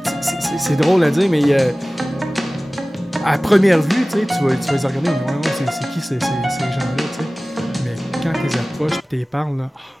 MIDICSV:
0, 0, Header, 1, 10, 480
1, 0, Start_track
1, 0, Tempo, 769231
1, 36, Time_signature, 4, 2, 24, 8
1, 5622, End_track
2, 0, Start_track
2, 0, Title_t, "Grand piano"
2, 0, Program_c, 0, 0
2, 40, Note_on_c, 0, 77, 90
2, 160, Note_off_c, 0, 77, 0
2, 170, Note_on_c, 0, 77, 95
2, 271, Note_off_c, 0, 77, 0
2, 278, Note_on_c, 0, 80, 93
2, 1212, Note_off_c, 0, 80, 0
2, 2682, Note_on_c, 0, 78, 84
2, 2922, Note_on_c, 0, 77, 92
2, 2926, Note_off_c, 0, 78, 0
2, 2975, Note_off_c, 0, 77, 0
2, 3168, Note_on_c, 0, 75, 82
2, 3221, Note_off_c, 0, 75, 0
2, 3409, Note_on_c, 0, 73, 84
2, 3440, Note_off_c, 0, 73, 0
2, 3541, Note_on_c, 0, 77, 94
2, 3888, Note_on_c, 0, 80, 104
2, 3895, Note_off_c, 0, 77, 0
2, 4001, Note_off_c, 0, 80, 0
2, 4017, Note_on_c, 0, 78, 96
2, 4126, Note_off_c, 0, 78, 0
2, 4130, Note_on_c, 0, 77, 90
2, 5058, Note_off_c, 0, 77, 0
2, 5622, End_track
3, 0, Start_track
3, 0, Title_t, "Tine electric piano"
3, 0, Program_c, 1, 4
3, 0, Control_c, 1, 64, 127
3, 30, Note_on_c, 1, 53, 94
3, 39, Note_on_c, 1, 58, 85
3, 44, Note_on_c, 1, 63, 86
3, 45, Control_c, 1, 64, 0
3, 51, Note_on_c, 1, 68, 90
3, 59, Note_on_c, 1, 73, 104
3, 164, Control_c, 1, 64, 127
3, 342, Note_off_c, 1, 53, 0
3, 346, Note_off_c, 1, 58, 0
3, 349, Note_off_c, 1, 63, 0
3, 352, Note_off_c, 1, 68, 0
3, 356, Note_off_c, 1, 73, 0
3, 397, Note_on_c, 1, 53, 68
3, 405, Note_on_c, 1, 58, 63
3, 411, Note_on_c, 1, 63, 64
3, 420, Note_on_c, 1, 68, 64
3, 427, Note_on_c, 1, 75, 76
3, 701, Note_off_c, 1, 53, 0
3, 705, Note_off_c, 1, 58, 0
3, 708, Note_off_c, 1, 63, 0
3, 712, Note_off_c, 1, 68, 0
3, 716, Note_off_c, 1, 75, 0
3, 751, Note_on_c, 1, 53, 70
3, 758, Note_on_c, 1, 58, 65
3, 765, Note_on_c, 1, 63, 65
3, 775, Note_on_c, 1, 68, 64
3, 780, Note_on_c, 1, 73, 78
3, 1165, Note_off_c, 1, 53, 0
3, 1168, Note_off_c, 1, 58, 0
3, 1171, Note_off_c, 1, 63, 0
3, 1176, Note_off_c, 1, 68, 0
3, 1179, Note_off_c, 1, 73, 0
3, 1230, Note_on_c, 1, 53, 81
3, 1238, Note_on_c, 1, 58, 68
3, 1244, Note_on_c, 1, 63, 68
3, 1253, Note_on_c, 1, 68, 70
3, 1258, Note_on_c, 1, 72, 72
3, 1291, Note_off_c, 1, 72, 0
3, 1300, Note_on_c, 1, 73, 84
3, 1849, Note_off_c, 1, 53, 0
3, 1853, Note_off_c, 1, 58, 0
3, 1857, Note_off_c, 1, 63, 0
3, 1861, Note_off_c, 1, 68, 0
3, 1884, Note_off_c, 1, 73, 0
3, 1949, Note_on_c, 1, 53, 117
3, 1956, Note_on_c, 1, 58, 102
3, 1963, Note_on_c, 1, 63, 104
3, 1965, Control_c, 1, 64, 0
3, 1971, Note_on_c, 1, 68, 108
3, 1977, Note_on_c, 1, 73, 123
3, 2088, Control_c, 1, 64, 127
3, 2569, Note_off_c, 1, 53, 0
3, 2573, Note_off_c, 1, 58, 0
3, 2576, Note_off_c, 1, 63, 0
3, 2580, Note_off_c, 1, 68, 0
3, 2583, Note_off_c, 1, 73, 0
3, 2671, Note_on_c, 1, 53, 70
3, 2678, Note_on_c, 1, 58, 67
3, 2686, Note_on_c, 1, 63, 65
3, 2693, Note_on_c, 1, 68, 65
3, 2700, Note_on_c, 1, 70, 80
3, 3084, Note_off_c, 1, 53, 0
3, 3088, Note_off_c, 1, 58, 0
3, 3092, Note_off_c, 1, 63, 0
3, 3095, Note_off_c, 1, 68, 0
3, 3099, Note_off_c, 1, 70, 0
3, 3150, Note_on_c, 1, 53, 65
3, 3158, Note_on_c, 1, 58, 59
3, 3166, Note_on_c, 1, 63, 56
3, 3172, Note_on_c, 1, 68, 63
3, 3180, Note_on_c, 1, 75, 71
3, 3770, Note_off_c, 1, 53, 0
3, 3774, Note_off_c, 1, 58, 0
3, 3777, Note_off_c, 1, 63, 0
3, 3780, Note_off_c, 1, 68, 0
3, 3784, Note_off_c, 1, 75, 0
3, 3874, Note_on_c, 1, 53, 95
3, 3879, Note_on_c, 1, 58, 91
3, 3884, Control_c, 1, 64, 0
3, 3886, Note_on_c, 1, 63, 92
3, 3894, Note_on_c, 1, 68, 86
3, 3902, Note_on_c, 1, 73, 103
3, 3998, Control_c, 1, 64, 127
3, 4184, Note_off_c, 1, 53, 0
3, 4187, Note_off_c, 1, 58, 0
3, 4190, Note_off_c, 1, 63, 0
3, 4194, Note_off_c, 1, 68, 0
3, 4198, Note_off_c, 1, 73, 0
3, 4242, Note_on_c, 1, 53, 74
3, 4247, Note_on_c, 1, 58, 64
3, 4256, Note_on_c, 1, 63, 64
3, 4262, Note_on_c, 1, 68, 65
3, 4270, Note_on_c, 1, 73, 80
3, 4543, Note_off_c, 1, 53, 0
3, 4546, Note_off_c, 1, 58, 0
3, 4551, Note_off_c, 1, 63, 0
3, 4553, Note_off_c, 1, 68, 0
3, 4557, Note_off_c, 1, 73, 0
3, 4592, Note_on_c, 1, 53, 73
3, 4599, Note_on_c, 1, 58, 64
3, 4605, Note_on_c, 1, 63, 68
3, 4612, Note_on_c, 1, 68, 67
3, 4621, Note_on_c, 1, 73, 80
3, 5005, Note_off_c, 1, 53, 0
3, 5008, Note_off_c, 1, 58, 0
3, 5012, Note_off_c, 1, 63, 0
3, 5015, Note_off_c, 1, 68, 0
3, 5020, Note_off_c, 1, 73, 0
3, 5069, Note_on_c, 1, 53, 74
3, 5077, Note_on_c, 1, 58, 71
3, 5085, Note_on_c, 1, 63, 71
3, 5091, Note_on_c, 1, 68, 68
3, 5099, Note_on_c, 1, 73, 84
3, 5622, Note_off_c, 1, 53, 0
3, 5622, Note_off_c, 1, 58, 0
3, 5622, Note_off_c, 1, 63, 0
3, 5622, Note_off_c, 1, 68, 0
3, 5622, Note_off_c, 1, 73, 0
3, 5622, End_track
4, 0, Start_track
4, 0, Title_t, "Clean electric guitar"
4, 0, Program_c, 2, 27
4, 47, Note_on_c, 2, 61, 87
4, 139, Note_off_c, 2, 61, 0
4, 413, Note_on_c, 2, 60, 72
4, 494, Note_off_c, 2, 60, 0
4, 652, Note_on_c, 2, 58, 77
4, 733, Note_off_c, 2, 58, 0
4, 897, Note_on_c, 2, 58, 69
4, 976, Note_off_c, 2, 58, 0
4, 1246, Note_on_c, 2, 60, 78
4, 1338, Note_off_c, 2, 60, 0
4, 1384, Note_on_c, 2, 63, 81
4, 1461, Note_off_c, 2, 63, 0
4, 1735, Note_on_c, 2, 61, 76
4, 1824, Note_off_c, 2, 61, 0
4, 1969, Note_on_c, 2, 63, 88
4, 2060, Note_off_c, 2, 63, 0
4, 2337, Note_on_c, 2, 61, 72
4, 2416, Note_off_c, 2, 61, 0
4, 2578, Note_on_c, 2, 58, 81
4, 2657, Note_off_c, 2, 58, 0
4, 2816, Note_on_c, 2, 58, 74
4, 2896, Note_off_c, 2, 58, 0
4, 3162, Note_on_c, 2, 61, 79
4, 3256, Note_off_c, 2, 61, 0
4, 3297, Note_on_c, 2, 63, 80
4, 3376, Note_off_c, 2, 63, 0
4, 3642, Note_on_c, 2, 61, 76
4, 3736, Note_off_c, 2, 61, 0
4, 3883, Note_on_c, 2, 61, 85
4, 3976, Note_off_c, 2, 61, 0
4, 4250, Note_on_c, 2, 60, 73
4, 4332, Note_off_c, 2, 60, 0
4, 4488, Note_on_c, 2, 58, 73
4, 4571, Note_off_c, 2, 58, 0
4, 4726, Note_on_c, 2, 58, 70
4, 4809, Note_off_c, 2, 58, 0
4, 5078, Note_on_c, 2, 60, 79
4, 5174, Note_off_c, 2, 60, 0
4, 5207, Note_on_c, 2, 63, 88
4, 5290, Note_off_c, 2, 63, 0
4, 5564, Note_on_c, 2, 61, 70
4, 5622, Note_off_c, 2, 61, 0
4, 5622, End_track
5, 0, Start_track
5, 0, Title_t, "Saxophone section"
5, 0, Program_c, 3, 65
5, 5203, Note_on_c, 3, 49, 63
5, 5204, Note_on_c, 3, 60, 67
5, 5204, Note_on_c, 3, 65, 74
5, 5299, Note_off_c, 3, 49, 0
5, 5299, Note_off_c, 3, 60, 0
5, 5299, Note_off_c, 3, 65, 0
5, 5556, Note_on_c, 3, 60, 76
5, 5556, Note_on_c, 3, 65, 86
5, 5557, Note_on_c, 3, 49, 72
5, 5622, Note_off_c, 3, 49, 0
5, 5622, Note_off_c, 3, 60, 0
5, 5622, Note_off_c, 3, 65, 0
5, 5622, End_track
6, 0, Start_track
6, 0, Title_t, "String section"
6, 0, Program_c, 4, 48
6, 0, Note_on_c, 4, 63, 84
6, 37, Note_on_c, 4, 49, 72
6, 39, Note_on_c, 4, 48, 74
6, 39, Note_on_c, 4, 56, 72
6, 1938, Note_off_c, 4, 48, 0
6, 1938, Note_off_c, 4, 49, 0
6, 1939, Note_off_c, 4, 56, 0
6, 1953, Note_on_c, 4, 51, 76
6, 1953, Note_on_c, 4, 53, 68
6, 1954, Note_on_c, 4, 61, 70
6, 3856, Note_off_c, 4, 51, 0
6, 3856, Note_off_c, 4, 53, 0
6, 3856, Note_off_c, 4, 61, 0
6, 3878, Note_on_c, 4, 53, 74
6, 3878, Note_on_c, 4, 56, 75
6, 5622, Note_off_c, 4, 53, 0
6, 5622, Note_off_c, 4, 56, 0
6, 5622, Note_off_c, 4, 63, 0
6, 5622, End_track
7, 0, Start_track
7, 0, Title_t, "Fingered electric bass"
7, 0, Program_c, 5, 33
7, 41, Note_on_c, 5, 37, 90
7, 229, Note_off_c, 5, 37, 0
7, 281, Note_on_c, 5, 37, 92
7, 469, Note_off_c, 5, 37, 0
7, 902, Note_on_c, 5, 39, 74
7, 984, Note_off_c, 5, 39, 0
7, 1249, Note_on_c, 5, 37, 89
7, 1434, Note_off_c, 5, 37, 0
7, 1489, Note_on_c, 5, 37, 94
7, 1674, Note_off_c, 5, 37, 0
7, 1844, Note_on_c, 5, 34, 87
7, 1933, Note_off_c, 5, 34, 0
7, 1964, Note_on_c, 5, 39, 104
7, 2341, Note_off_c, 5, 39, 0
7, 2690, Note_on_c, 5, 34, 87
7, 3170, Note_off_c, 5, 34, 0
7, 3170, Note_on_c, 5, 36, 87
7, 3355, Note_off_c, 5, 36, 0
7, 3884, Note_on_c, 5, 37, 94
7, 4071, Note_off_c, 5, 37, 0
7, 4121, Note_on_c, 5, 37, 86
7, 4309, Note_off_c, 5, 37, 0
7, 4744, Note_on_c, 5, 36, 79
7, 4825, Note_off_c, 5, 36, 0
7, 4977, Note_on_c, 5, 36, 87
7, 5061, Note_off_c, 5, 36, 0
7, 5089, Note_on_c, 5, 37, 95
7, 5217, Note_off_c, 5, 37, 0
7, 5217, Note_on_c, 5, 36, 84
7, 5402, Note_off_c, 5, 36, 0
7, 5437, Note_on_c, 5, 37, 80
7, 5550, Note_off_c, 5, 37, 0
7, 5550, Note_on_c, 5, 34, 75
7, 5622, Note_off_c, 5, 34, 0
7, 5622, End_track
8, 0, Start_track
8, 0, Title_t, "Muted clean electric guitar strokes"
8, 288, Note_on_c, 9, 29, 41
8, 350, Note_off_c, 9, 29, 0
8, 771, Note_on_c, 9, 29, 43
8, 834, Note_off_c, 9, 29, 0
8, 1008, Note_on_c, 9, 29, 42
8, 1071, Note_off_c, 9, 29, 0
8, 2207, Note_on_c, 9, 29, 44
8, 2270, Note_off_c, 9, 29, 0
8, 2685, Note_on_c, 9, 29, 44
8, 2748, Note_off_c, 9, 29, 0
8, 2925, Note_on_c, 9, 29, 44
8, 2987, Note_off_c, 9, 29, 0
8, 4124, Note_on_c, 9, 29, 42
8, 4187, Note_off_c, 9, 29, 0
8, 4603, Note_on_c, 9, 29, 43
8, 4665, Note_off_c, 9, 29, 0
8, 4837, Note_on_c, 9, 29, 42
8, 4899, Note_off_c, 9, 29, 0
8, 5622, End_track
9, 0, Start_track
9, 0, Title_t, "Muted fingered electric bass strokes"
9, 769, Note_on_c, 9, 29, 46
9, 831, Note_off_c, 9, 29, 0
9, 1136, Note_on_c, 9, 29, 44
9, 1198, Note_off_c, 9, 29, 0
9, 4610, Note_on_c, 9, 29, 49
9, 4672, Note_off_c, 9, 29, 0
9, 5622, End_track
10, 0, Start_track
10, 0, Title_t, "Drums"
10, 32, Note_on_c, 9, 42, 71
10, 33, Note_on_c, 9, 82, 60
10, 35, Note_on_c, 9, 36, 105
10, 94, Note_off_c, 9, 42, 0
10, 96, Note_off_c, 9, 82, 0
10, 98, Note_off_c, 9, 36, 0
10, 165, Note_on_c, 9, 82, 44
10, 227, Note_off_c, 9, 82, 0
10, 274, Note_on_c, 9, 36, 99
10, 275, Note_on_c, 9, 42, 63
10, 336, Note_off_c, 9, 36, 0
10, 338, Note_off_c, 9, 42, 0
10, 402, Note_on_c, 9, 42, 51
10, 404, Note_on_c, 9, 82, 45
10, 465, Note_off_c, 9, 42, 0
10, 466, Note_off_c, 9, 82, 0
10, 515, Note_on_c, 9, 42, 57
10, 516, Note_on_c, 9, 26, 87
10, 517, Note_on_c, 9, 38, 108
10, 523, Note_off_c, 9, 26, 0
10, 523, Note_on_c, 9, 26, 60
10, 523, Note_on_c, 9, 82, 59
10, 577, Note_off_c, 9, 42, 0
10, 579, Note_off_c, 9, 38, 0
10, 586, Note_off_c, 9, 26, 0
10, 586, Note_off_c, 9, 82, 0
10, 650, Note_on_c, 9, 82, 46
10, 658, Note_on_c, 9, 38, 35
10, 712, Note_off_c, 9, 82, 0
10, 721, Note_off_c, 9, 38, 0
10, 753, Note_on_c, 9, 42, 73
10, 815, Note_off_c, 9, 42, 0
10, 878, Note_on_c, 9, 42, 42
10, 885, Note_on_c, 9, 82, 39
10, 891, Note_on_c, 9, 38, 34
10, 896, Note_on_c, 9, 36, 86
10, 941, Note_off_c, 9, 42, 0
10, 947, Note_off_c, 9, 82, 0
10, 953, Note_off_c, 9, 38, 0
10, 959, Note_off_c, 9, 36, 0
10, 991, Note_on_c, 9, 42, 90
10, 1000, Note_on_c, 9, 36, 92
10, 1000, Note_on_c, 9, 82, 53
10, 1053, Note_off_c, 9, 42, 0
10, 1062, Note_off_c, 9, 36, 0
10, 1062, Note_off_c, 9, 82, 0
10, 1125, Note_on_c, 9, 82, 43
10, 1136, Note_on_c, 9, 38, 31
10, 1188, Note_off_c, 9, 82, 0
10, 1198, Note_off_c, 9, 38, 0
10, 1234, Note_on_c, 9, 42, 61
10, 1297, Note_off_c, 9, 42, 0
10, 1369, Note_on_c, 9, 82, 38
10, 1432, Note_off_c, 9, 82, 0
10, 1469, Note_on_c, 9, 42, 76
10, 1474, Note_on_c, 9, 26, 61
10, 1474, Note_on_c, 9, 82, 58
10, 1485, Note_off_c, 9, 26, 0
10, 1485, Note_on_c, 9, 26, 91
10, 1485, Note_on_c, 9, 38, 118
10, 1532, Note_off_c, 9, 42, 0
10, 1536, Note_off_c, 9, 82, 0
10, 1547, Note_off_c, 9, 26, 0
10, 1547, Note_off_c, 9, 38, 0
10, 1590, Note_on_c, 9, 36, 89
10, 1611, Note_on_c, 9, 82, 52
10, 1652, Note_off_c, 9, 36, 0
10, 1674, Note_off_c, 9, 82, 0
10, 1704, Note_on_c, 9, 36, 83
10, 1705, Note_on_c, 9, 42, 62
10, 1716, Note_on_c, 9, 82, 46
10, 1767, Note_off_c, 9, 36, 0
10, 1768, Note_off_c, 9, 42, 0
10, 1779, Note_off_c, 9, 82, 0
10, 1838, Note_on_c, 9, 36, 95
10, 1849, Note_on_c, 9, 82, 38
10, 1900, Note_off_c, 9, 36, 0
10, 1911, Note_off_c, 9, 82, 0
10, 1953, Note_on_c, 9, 42, 73
10, 1953, Note_on_c, 9, 82, 62
10, 1958, Note_on_c, 9, 36, 115
10, 2015, Note_off_c, 9, 82, 0
10, 2016, Note_off_c, 9, 42, 0
10, 2020, Note_off_c, 9, 36, 0
10, 2085, Note_on_c, 9, 82, 46
10, 2148, Note_off_c, 9, 82, 0
10, 2195, Note_on_c, 9, 36, 89
10, 2198, Note_on_c, 9, 42, 68
10, 2258, Note_off_c, 9, 36, 0
10, 2260, Note_off_c, 9, 42, 0
10, 2322, Note_on_c, 9, 82, 47
10, 2323, Note_on_c, 9, 42, 49
10, 2385, Note_off_c, 9, 42, 0
10, 2385, Note_off_c, 9, 82, 0
10, 2436, Note_on_c, 9, 42, 59
10, 2438, Note_on_c, 9, 26, 92
10, 2438, Note_on_c, 9, 38, 112
10, 2443, Note_off_c, 9, 26, 0
10, 2443, Note_on_c, 9, 26, 63
10, 2443, Note_on_c, 9, 82, 60
10, 2498, Note_off_c, 9, 42, 0
10, 2500, Note_off_c, 9, 38, 0
10, 2505, Note_off_c, 9, 26, 0
10, 2505, Note_off_c, 9, 82, 0
10, 2570, Note_on_c, 9, 82, 46
10, 2581, Note_on_c, 9, 38, 34
10, 2632, Note_off_c, 9, 82, 0
10, 2643, Note_off_c, 9, 38, 0
10, 2676, Note_on_c, 9, 42, 71
10, 2738, Note_off_c, 9, 42, 0
10, 2802, Note_on_c, 9, 42, 41
10, 2805, Note_on_c, 9, 82, 39
10, 2815, Note_on_c, 9, 38, 34
10, 2820, Note_on_c, 9, 36, 84
10, 2865, Note_off_c, 9, 42, 0
10, 2867, Note_off_c, 9, 82, 0
10, 2877, Note_off_c, 9, 38, 0
10, 2882, Note_off_c, 9, 36, 0
10, 2914, Note_on_c, 9, 42, 92
10, 2920, Note_on_c, 9, 82, 50
10, 2922, Note_on_c, 9, 36, 96
10, 2976, Note_off_c, 9, 42, 0
10, 2982, Note_off_c, 9, 82, 0
10, 2985, Note_off_c, 9, 36, 0
10, 3046, Note_on_c, 9, 82, 44
10, 3062, Note_on_c, 9, 38, 31
10, 3109, Note_off_c, 9, 82, 0
10, 3124, Note_off_c, 9, 38, 0
10, 3153, Note_on_c, 9, 42, 63
10, 3215, Note_off_c, 9, 42, 0
10, 3292, Note_on_c, 9, 82, 40
10, 3354, Note_off_c, 9, 82, 0
10, 3390, Note_on_c, 9, 42, 77
10, 3394, Note_on_c, 9, 26, 64
10, 3394, Note_on_c, 9, 82, 58
10, 3405, Note_off_c, 9, 26, 0
10, 3405, Note_on_c, 9, 26, 92
10, 3405, Note_on_c, 9, 38, 120
10, 3452, Note_off_c, 9, 42, 0
10, 3456, Note_off_c, 9, 82, 0
10, 3467, Note_off_c, 9, 26, 0
10, 3468, Note_off_c, 9, 38, 0
10, 3532, Note_on_c, 9, 82, 58
10, 3595, Note_off_c, 9, 82, 0
10, 3629, Note_on_c, 9, 42, 66
10, 3639, Note_on_c, 9, 82, 45
10, 3691, Note_off_c, 9, 42, 0
10, 3701, Note_off_c, 9, 82, 0
10, 3773, Note_on_c, 9, 82, 43
10, 3835, Note_off_c, 9, 82, 0
10, 3873, Note_on_c, 9, 42, 70
10, 3878, Note_on_c, 9, 36, 119
10, 3879, Note_on_c, 9, 82, 67
10, 3935, Note_off_c, 9, 42, 0
10, 3940, Note_off_c, 9, 36, 0
10, 3941, Note_off_c, 9, 82, 0
10, 4012, Note_on_c, 9, 82, 45
10, 4074, Note_off_c, 9, 82, 0
10, 4115, Note_on_c, 9, 36, 92
10, 4115, Note_on_c, 9, 42, 66
10, 4177, Note_off_c, 9, 36, 0
10, 4178, Note_off_c, 9, 42, 0
10, 4244, Note_on_c, 9, 42, 51
10, 4249, Note_on_c, 9, 82, 49
10, 4306, Note_off_c, 9, 42, 0
10, 4312, Note_off_c, 9, 82, 0
10, 4358, Note_on_c, 9, 42, 56
10, 4359, Note_on_c, 9, 26, 89
10, 4360, Note_on_c, 9, 38, 112
10, 4366, Note_off_c, 9, 26, 0
10, 4366, Note_on_c, 9, 26, 64
10, 4366, Note_on_c, 9, 82, 64
10, 4420, Note_off_c, 9, 42, 0
10, 4422, Note_off_c, 9, 38, 0
10, 4428, Note_off_c, 9, 26, 0
10, 4428, Note_off_c, 9, 82, 0
10, 4492, Note_on_c, 9, 82, 47
10, 4499, Note_on_c, 9, 38, 33
10, 4554, Note_off_c, 9, 82, 0
10, 4561, Note_off_c, 9, 38, 0
10, 4594, Note_on_c, 9, 46, 55
10, 4656, Note_off_c, 9, 46, 0
10, 4719, Note_on_c, 9, 42, 41
10, 4729, Note_on_c, 9, 82, 42
10, 4732, Note_on_c, 9, 38, 32
10, 4738, Note_on_c, 9, 36, 88
10, 4782, Note_off_c, 9, 42, 0
10, 4791, Note_off_c, 9, 82, 0
10, 4794, Note_off_c, 9, 38, 0
10, 4800, Note_off_c, 9, 36, 0
10, 4833, Note_on_c, 9, 42, 93
10, 4841, Note_on_c, 9, 36, 91
10, 4841, Note_on_c, 9, 82, 53
10, 4895, Note_off_c, 9, 42, 0
10, 4903, Note_off_c, 9, 36, 0
10, 4903, Note_off_c, 9, 82, 0
10, 4968, Note_on_c, 9, 82, 44
10, 4978, Note_on_c, 9, 38, 32
10, 5031, Note_off_c, 9, 82, 0
10, 5041, Note_off_c, 9, 38, 0
10, 5076, Note_on_c, 9, 42, 60
10, 5139, Note_off_c, 9, 42, 0
10, 5209, Note_on_c, 9, 82, 39
10, 5271, Note_off_c, 9, 82, 0
10, 5312, Note_on_c, 9, 42, 75
10, 5315, Note_on_c, 9, 26, 58
10, 5315, Note_on_c, 9, 82, 60
10, 5327, Note_off_c, 9, 26, 0
10, 5327, Note_on_c, 9, 26, 89
10, 5327, Note_on_c, 9, 38, 121
10, 5374, Note_off_c, 9, 42, 0
10, 5377, Note_off_c, 9, 82, 0
10, 5390, Note_off_c, 9, 26, 0
10, 5390, Note_off_c, 9, 38, 0
10, 5431, Note_on_c, 9, 36, 87
10, 5452, Note_on_c, 9, 82, 55
10, 5493, Note_off_c, 9, 36, 0
10, 5515, Note_off_c, 9, 82, 0
10, 5545, Note_on_c, 9, 36, 85
10, 5548, Note_on_c, 9, 42, 64
10, 5556, Note_on_c, 9, 82, 49
10, 5607, Note_off_c, 9, 36, 0
10, 5610, Note_off_c, 9, 42, 0
10, 5618, Note_off_c, 9, 82, 0
10, 5622, End_track
0, 0, End_of_file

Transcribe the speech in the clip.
sais, c'est drôle à dire, mais il y a- à première vue, tu sais, tu vas, tu vas les regarder et dire, Ouais, c'est qui ces gens-là, tu sais. Mais quand tu les approches et tu les parles, là, ah,